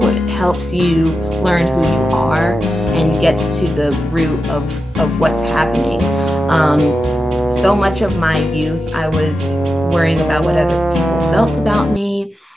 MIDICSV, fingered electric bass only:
0, 0, Header, 1, 2, 480
1, 0, Start_track
1, 0, Key_signature, -5, "major"
1, 0, Tempo, 521286
1, 725, Time_signature, 4, 2, 24, 8
1, 11016, End_track
2, 0, Start_track
2, 0, Title_t, "Fingered electric bass"
2, 0, Program_c, 0, 33
2, 0, Note_on_c, 0, 37, 75
2, 691, Note_off_c, 0, 37, 0
2, 733, Note_on_c, 0, 37, 79
2, 1651, Note_off_c, 0, 37, 0
2, 1687, Note_on_c, 0, 32, 73
2, 2607, Note_off_c, 0, 32, 0
2, 2640, Note_on_c, 0, 36, 86
2, 3564, Note_off_c, 0, 36, 0
2, 3602, Note_on_c, 0, 35, 71
2, 4524, Note_off_c, 0, 35, 0
2, 4560, Note_on_c, 0, 34, 90
2, 5483, Note_off_c, 0, 34, 0
2, 5520, Note_on_c, 0, 41, 75
2, 6443, Note_off_c, 0, 41, 0
2, 6482, Note_on_c, 0, 37, 82
2, 7404, Note_off_c, 0, 37, 0
2, 7444, Note_on_c, 0, 32, 73
2, 8365, Note_off_c, 0, 32, 0
2, 8404, Note_on_c, 0, 42, 77
2, 9325, Note_off_c, 0, 42, 0
2, 9359, Note_on_c, 0, 37, 73
2, 10283, Note_off_c, 0, 37, 0
2, 10318, Note_on_c, 0, 38, 80
2, 11016, Note_off_c, 0, 38, 0
2, 11016, End_track
0, 0, End_of_file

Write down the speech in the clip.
what helps you learn who you are and gets to the root of of what's happening. Um, so much of my youth, I was worrying about what other people felt about me,